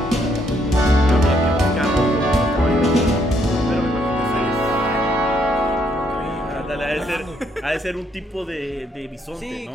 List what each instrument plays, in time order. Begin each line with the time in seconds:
Already playing: trombone section A#3 D4
0.11 upright bass A1, steel-string acoustic guitar F#2 E3 A#3 D4, kick, snare, hi-hat pedal, ride
0.35 ride
0.48 upright bass B1, grand piano D3 A3 B3 C#4 F#4, steel-string acoustic guitar B3 D4 A4 C#5, kick, ride
0.72 trombone section A3 D4 F#4, trumpet section D4 A4 C#5 F#5, kick, crash
0.85 upright bass C#2, steel-string acoustic guitar B3 D4 A4 C#5, hi-hat pedal
1.09 grand piano E3 G#3 B3 D4 F#4, trombone section F#3 A3 D4, trumpet section A3 C#4 F#4 D5, ride
1.22 upright bass E2, steel-string acoustic guitar E3 G#3 D4 F#4, trombone section G#3 B3 E4, trumpet section D4 G#4 B4 E5, kick, ride
1.57 upright bass F#2, trombone section D3 G#3 B3, steel-string acoustic guitar E3 G#3 D4, trumpet section G#3 D4 F#4 B4, kick, hi-hat pedal, ride
1.61 steel-string acoustic guitar F#4
1.81 trombone section F#3 A3 D4, trumpet section A3 D4 F#4 C#5, snare, ride
1.95 upright bass B2, grand piano D3 A3 B3 C#4 F#4, steel-string acoustic guitar B3 D4 A4, kick, ride
1.99 steel-string acoustic guitar C#5
2.19 trombone section F#3 A3 D4, trumpet section A3 F#4 C#5 D5
2.33 upright bass A2, steel-string acoustic guitar B3 D4 A4 C#5, kick, hi-hat pedal, ride
2.45 upright bass F#2
2.56 upright bass D2, grand piano E3 G#3 B3 D4 G#4, trombone section G#3 B3 E4, trumpet section D4 G#4 B4 E5
2.70 upright bass E2, steel-string acoustic guitar E3 G#3 D4 F#4
2.82 snare
2.95 snare
3.07 upright bass G#2, steel-string acoustic guitar E3 G#3 D4 F#4, snare, hi-hat pedal
3.31 kick, crash
3.38 grand piano A2 A3, steel-string acoustic guitar A2
3.43 upright bass A1, trombone section A2 E3 F#3 C#4, steel-string acoustic guitar F#3, grand piano B3, trumpet section B3 E4 F#4 C#5, kick, crash
3.47 grand piano C#4 F#4
3.53 steel-string acoustic guitar B3
3.58 steel-string acoustic guitar C#4
3.67 cymbal swell
3.80 grand piano A4
3.88 grand piano C#5
3.95 grand piano F#5
4.04 grand piano A5
4.14 grand piano C#6
4.25 grand piano F#6